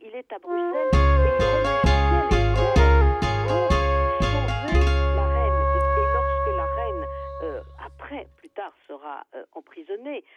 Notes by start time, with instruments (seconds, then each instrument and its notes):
0.47 trumpet F4
0.73 trumpet C5
0.93 upright bass C#2, cavaquinho F4 G#4 C#5 F5, trumpet C#5
1.17 trumpet C5
1.39 upright bass G#1, cavaquinho F4 G#4 C#5 F5
1.64 cavaquinho G#4 C#5 F5, trumpet C#5
1.84 upright bass C#2, cavaquinho F4 G#4 C#5 F5, trumpet G#4
2.31 upright bass G#1, cavaquinho F4 G#4 C#5 F5, trumpet F4
2.55 cavaquinho G#4 C#5 F5, trumpet C5
2.76 upright bass C#2, cavaquinho F4 G#4 C#5 F5, trumpet A#4
3.02 trumpet G#4
3.22 upright bass G#1, cavaquinho F4 G#4 C#5 F5
3.46 cavaquinho G#4 C#5 F5, trumpet C5
3.69 upright bass C#2, cavaquinho F4 G#4 C#5 F5, trumpet C#5
4.20 upright bass G#1, cavaquinho F4 G#4 C#5 F5
4.48 cavaquinho G#4 C#5 F5
4.68 upright bass C#2, cavaquinho F4
4.72 cavaquinho G#4, trumpet C#5
4.81 cavaquinho C#5
4.87 cavaquinho F5